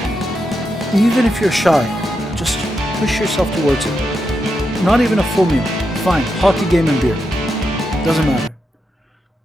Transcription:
<<
  \new Staff \with { instrumentName = "Lead electric guitar" } { \time 4/4 \key d \lydian \tempo 4 = 198 <fis' fis''>4 <e' e''>4 <e' e''>4 <fis' fis''>4 | <gis' gis''>2. r4 | r4 a''4 e''8 dis''8 d''8 c''8 | d''8 c''8 a'8 a'2 r8 |
r4 a''4 e''8 e''8 c''8 c''8 | c''8 c''8 a'8 a'2 r8 | r4. a''8 fis''8 a''8 fis''8 d''8 | }
  \new Staff \with { instrumentName = "Overdriven electric guitar" } { \time 4/4 \key d \lydian r1 | r1 | r1 | r1 |
r1 | r1 | <d a d'>2.~ <d a d'>8 <d a d'>8 | }
  \new Staff \with { instrumentName = "Distorted electric guitar" } { \clef bass \time 4/4 \key d \lydian r2. r8 <e, b, e>8 | r1 | <d a d'>8 <d a>8 <d a d'>8 <d a>8 <d a>8 <d a d'>8 <d a>8 <d a>8 | <d a d'>8 <d a>8 <d a d'>8 <d a>8 <d a>8 <d a d'>8 <d a>8 <d a>8 |
<a, e a>8 <a, e>8 <a, e a>8 <a, e>8 <a, e>8 <a, e a>8 <a, e>8 <a, e>8 | <a, e a>8 <a, e>8 <a, e a>8 <a, e>8 <a, e>8 <a, e a>8 <a, e>8 <a, e>8 | <d a d'>8 <d a>8 <d a d'>8 <d a>8 <d a>8 <d a d'>8 <d a>8 <d a>8 | }
  \new Staff \with { instrumentName = "Overdriven electric guitar" } { \clef bass \time 4/4 \key d \lydian r2. r8 <e gis b e'>8 | r1 | <d a d'>8 <d a>8 <d a d'>8 <d a>8 <d a>8 <d a d'>8 <d a>8 <d a>8 | <d a d'>8 <d a>8 <d a d'>8 <d a>8 <d a>8 <d a d'>8 <d a>8 <d a>8 |
<a, e a>8 <a, e>8 <a, e a>8 <a, e>8 <a, e>8 <a, e a>8 <a, e>8 <a, e>8 | <a, e a>8 <a, e>8 <a, e a>8 <a, e>8 <a, e>8 <a, e a>8 <a, e>8 <a, e>8 | <d a d'>8 <d a>8 <d a d'>8 <d a>8 <d a>8 <d a d'>8 <d a>8 <d a>8 | }
  \new Staff \with { instrumentName = "Picked electric bass" } { \clef bass \time 4/4 \key d \lydian e,,4 e,,8 e,,8 e,,8 e,,8 d,8 e,8 | e,,8 e,,8 e,,8 d,8 a,,4 d,8 gis,,8 | d,8 d,8 d,8 d,8 d,8 d,8 d,8 d,8 | d,8 d,8 d,8 d,8 d,8 d,8 d,8 b,,8 |
a,,8 a,,8 a,,8 a,,8 a,,8 a,,8 a,,8 a,,8 | a,,8 a,,8 a,,8 a,,8 a,,8 a,,8 a,,8 fis,,8 | d,8 d,8 d,8 d,8 d,8 d,8 d,8 d,8 | }
  \new DrumStaff \with { instrumentName = "Drums" } \drummode { \time 4/4 <hho bd>8 sn8 hho8 sn8 hho8 sn8 hho8 sn8 | <hho bd>8 sn8 hho8 sn8 hho8 sn8 sn8 tomfh8 | <cymc bd>8 sn8 <cymc bd>8 sn8 <cymc bd>8 sn8 <cymc bd>8 sn8 | <cymc bd>8 sn8 <cymc bd>8 sn8 <cymc bd>8 sn8 <cymc bd>8 sn8 |
<cymc bd>8 sn8 <cymc bd>8 sn8 <cymc bd>8 sn8 <cymc bd>8 sn8 | <cymc bd>8 sn8 <cymc bd>8 sn8 <cymc bd>8 sn8 <cymc bd>8 sn8 | <cymc bd>8 sn8 <cymc bd>8 sn8 <cymc bd>8 sn8 <cymc bd>8 sn8 | }
>>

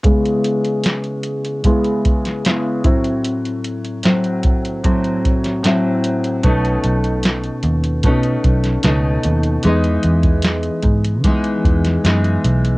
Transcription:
<<
  \new Staff \with { instrumentName = "Nylon-string guitar" } { \time 4/4 \key cis \minor \tempo 4 = 75 <cis gis b e'>2 <cis gis b e'>4 <cis gis b e'>8 <a, fis c' e'>8~ | <a, fis c' e'>4 <a, fis c' e'>4 <a, fis c' e'>4 <a, fis c' e'>4 | <b, a cis' dis'>2 <b, a cis' dis'>4 <b, a cis' dis'>4 | <e gis b dis'>2 <e gis b dis'>4 <e gis b dis'>4 | }
  \new Staff \with { instrumentName = "Picked electric bass" } { \clef bass \time 4/4 \key cis \minor r1 | r1 | b,,8 b,,4 dis,8 b,8 b,,8 cis,8 dis,8 | e,8 e,4 gis,8 e8 e,8 fis,8 b,,8 | }
  \new DrumStaff \with { instrumentName = "Drums" } \drummode { \time 4/4 <hh bd>16 hh16 hh16 hh16 <hh sn>16 hh16 hh16 hh16 <hh bd>16 hh16 <hh bd>16 <hh sn>16 <hh sn>8 <hh bd>16 hh16 | hh16 hh16 hh16 hh16 <hh sn>16 hh16 <hh bd>16 hh16 <hh bd>16 hh16 <hh bd>16 <hh sn>16 <hh sn>8 hh16 hh16 | <hh bd>16 hh16 hh16 hh16 <hh sn>16 hh16 hh16 hh16 <hh bd>16 hh16 <hh bd>16 <hh sn>16 <hh sn>8 hh16 hh16 | hh16 hh16 hh16 <hh bd>16 <hh sn>16 hh16 <hh bd>16 hh16 <hh bd>16 hh16 <hh bd>16 <hh sn>16 <hh sn>16 hh16 hh16 hh16 | }
>>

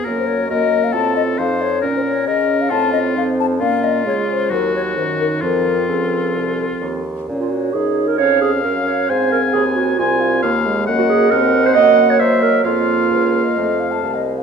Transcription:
<<
  \new Staff \with { instrumentName = "Flute" } { \time 4/4 \key bes \minor \tempo 4 = 134 r16 c''16 des''8 ees''8. f''16 a''8 ees''8 f''8 des''8 | r16 c''16 des''8 ees''8. f''16 a''8 ees''8 f''8 a''8 | f''8 ees''8 des''8 c''8 bes'8 des''8 c''8 bes'8 | bes'4 a'2~ a'8 r8 |
des''2 f''2 | f''4 aes''4 aes''8 f''4. | ees''2 ges''4 ees''4 | des''4 c''16 des''8 ees''8. f''16 a''8 ees''8 f''16 | }
  \new Staff \with { instrumentName = "Oboe" } { \time 4/4 \key bes \minor bes'4 bes'4 a'4 c''4 | bes'4 bes'4 f'4. r8 | f'2 ges'2 | f'2.~ f'8 r8 |
r2 f''2 | aes''2 aes''4 f''4 | ges''4 ges''2 fes''4 | f''2.~ f''8 r8 | }
  \new Staff \with { instrumentName = "Clarinet" } { \time 4/4 \key bes \minor ges'4 ges'4 f'4 ees'4 | des'2 f'4 ees'4 | des'4 f'4 ees'2 | c'2.~ c'8 r8 |
r16 f'16 ges'8 aes'8. bes'16 des''8 aes'8 bes'8 des''8 | c''8 bes'8 aes'8 ges'8 f'4. r8 | r16 ges'16 aes'8 bes'8. c''16 ees''8. des''16 c''8 bes'8 | f'2. r4 | }
  \new Staff \with { instrumentName = "French horn" } { \time 4/4 \key bes \minor bes4 bes4 c'4. r8 | des'2 c'2 | bes4 aes4 ges4 ees4 | f2.~ f8 r8 |
des'4 ees'4 des'4 des'4 | c'2 c'4 bes8 aes8 | bes4 c'4 bes2 | bes2 a4. r8 | }
  \new Staff \with { instrumentName = "Bassoon" } { \clef bass \time 4/4 \key bes \minor ges,4 ges,4 a,4 f,4 | bes,4 des4 a,4 f,4 | bes,4 des4 ees,4 ges,4 | f,4 des,4 c,4 ees,4 |
bes,4 ges,4 f,4 ges,4 | aes,4 ees,4 c,4 ees,4 | ges,4 ees,4 ges,4 ges4 | f,4 des,4 f,4 c,4 | }
>>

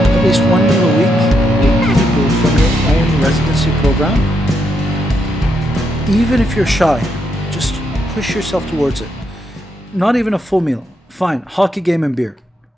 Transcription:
<<
  \new Staff \with { instrumentName = "Lead electric guitar" } { \time 4/4 \key c \minor \tempo 4 = 95 des''2. r4 | r1 | r1 | r1 |
r1 | }
  \new Staff \with { instrumentName = "Distorted electric guitar" } { \clef bass \time 4/4 \key c \minor <bes, f bes>2~ <bes, f bes>8 <bes, f bes>8 <bes, f bes>4 | r1 | r1 | <c, g, c>8 <ees, bes, ees>4. <c, g, c>8 <g, d g>4. |
<c, g, c>8 <ees, bes, ees>4. <c, g, c>8 <g, d>16 <f, c f>8 <bes, f bes>8 <fis, des>16 | }
  \new Staff \with { instrumentName = "Distorted electric guitar" } { \clef bass \time 4/4 \key c \minor <bes, f bes>2 <bes, f bes>2 | <c, g, c>8 <ees, bes, ees>4. <c, g, c>8 <g, d g>4. | <c, g, c>8 <ees, bes, ees>4. <c, g, c>8 <g, d g>4. | <c, g, c>8 <ees, bes, ees>4. <c, g, c>8 <g, d g>4. |
<c, g, c>8 <ees, bes, ees>4. <c, g, c>8 <g, d>16 <f, c f>8 <bes, f bes>8 <fis, des>16 | }
  \new Staff \with { instrumentName = "Distorted electric guitar" } { \clef bass \time 4/4 \key c \minor <bes, f bes>2~ <bes, f bes>8 <bes, f bes>8 <bes, f bes>4 | <c, g, c>8 <ees, bes, ees>4. <c, g, c>8 <g, d g>4. | <c, g, c>8 <ees, bes, ees>4. <c, g, c>8 <g, d g>4. | <c, g, c>8 <ees, bes, ees>4. <c, g, c>8 <g, d g>4. |
<c, g, c>8 <ees, bes, ees>4. <c, g, c>8 <g, d>16 <f, c f>8 <bes, f bes>8 <fis, des>16 | }
  \new Staff \with { instrumentName = "Fingered electric bass" } { \clef bass \time 4/4 \key c \minor g,4 aes,4 g,4 des,8 bes,,8 | c,,8 ees,,4. c,,8 g,,4. | c,,8 ees,,4. c,,8 g,,4. | c,,8 ees,,4. c,,8 g,,4. |
c,,8 ees,,4. c,,8 g,,16 f,,8 bes,,8 fis,,16 | }
  \new DrumStaff \with { instrumentName = "Drums" } \drummode { \time 4/4 <cymc bd>4 <cymc sn>4 <cymc bd>8 bd16 sn16 <cymc sn>8 sn16 sn16 | <cymc bd>8 <cymc bd>16 sn16 <cymc sn>8 cymc8 <cymc bd>8 <cymc bd>8 <cymc sn>8 cymc8 | <cymc bd>8 <cymc bd>16 sn16 <cymc sn>8 cymc16 sn16 <cymc bd>8 <cymc bd>8 <cymc sn>8 cymc8 | <cymc bd>8 <cymc bd>8 <cymc sn>8 cymc16 sn16 <cymc bd>8 <cymc bd>8 <cymc sn>8 cymc8 |
<cymc bd>8 <cymc bd>8 <cymc sn>8 cymc8 <cymc bd>8 <cymc bd>8 sn8 toml16 tomfh16 | }
>>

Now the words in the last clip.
At least one meal a week with people from your own residency program, even if you're shy, just push yourself towards it. Not even a full meal. Fine. Hockey game and beer.